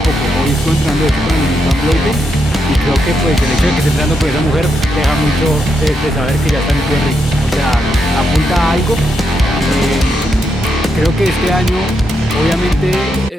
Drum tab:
CC |----------------|----------------|x---------------|----------------|
RD |----------------|----------------|----------------|----------------|
HH |o---o---o---o---|o---o---o---o---|----o---o---o---|o---o---o---o---|
SD |--------o-------|--------o-----o-|--------o-------|--------o-------|
BD |o---------o-o---|o-o-------o-o---|o-o-----o-----o-|o-------o-----o-|

CC |----------------|----------------|x---------------|----------------|
RD |----------------|----------------|--x-x-x-x-x-x-x-|x-x-x-x-x-x-x-x-|
HH |o---o---o---o---|o---o-----------|----------------|----------------|
SD |--------o-------|--------o---oooo|---o----o-------|--------o-------|
BD |o---------o-o---|o-o-------o-----|o--o------o-----|o--o------o-----|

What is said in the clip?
poco. Hoy estuve entrenando, de hecho, con Annemiek van Vleuten y creo que pues el hecho de que esté entrenando con esa mujer deja mucho de, de saber que ya está en un buen ritmo. O sea, apunta a algo. Eh, creo que este año, obviamente,